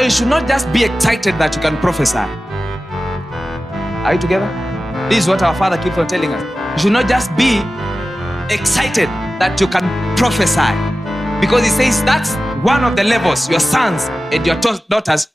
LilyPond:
<<
  \new Staff \with { instrumentName = "Pipe organ" } { \time 12/8 \key a \minor \tempo 4. = 49 << { r1. | a'8 b'8 c''8 a'16 b'16 c''16 d''16 c''8 a'8 b'16 c''16 d''16 c''16 b'8 a'8 g'8 | gis'16 a'16 b'16 c''16 d''8 b'16 a'16 gis'16 a'16 b'8 c''8 d''8 e''8 a'4. | } \\ { dis'16 e'16 fis'16 g'16 a'8 fis'16 e'16 dis'16 e'16 fis'8 g'8 a'8 b'8 e'4. | c'8. d'16 e'16 d'16 c'8 d'8 e'8 f'4. e'16 d'16 f'16 e'16 d'16 f'16 | e'4. d'4. c'8 b8 a8 c'16 d'16 e'16 f'16 e'16 d'16 | } >> }
  \new Staff \with { instrumentName = "Pipe organ" } { \clef bass \time 12/8 \key a \minor <b,, b,>4. <a,, a,>4. <g,, g,>8 <fis,, fis,>8 <e,, e,>8 <g,, g,>16 <a,, a,>16 <b,, b,>16 <c, c>16 <b,, b,>16 <a,, a,>16 | <c, c>8 <b,, b,>8 <a,, a,>8 <d, d>8 <c, c>8 <b,, b,>8 <a,, a,>8 <g,, g,>8 <f,, f,>8 <g,, g,>8 <a,, a,>8 <b,, b,>8 | <gis,, gis,>4. <gis,, gis,>4. <a,, a,>8 <b,, b,>8 <c, c>8 <d, d>8 <c, c>8 <b,, b,>8 | }
>>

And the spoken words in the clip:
you should not just be excited that you can prophesy. Are you together? This is what our Father keeps on telling us. You should not just be excited that you can prophesy. Because He says that's one of the levels. Your sons and your daughters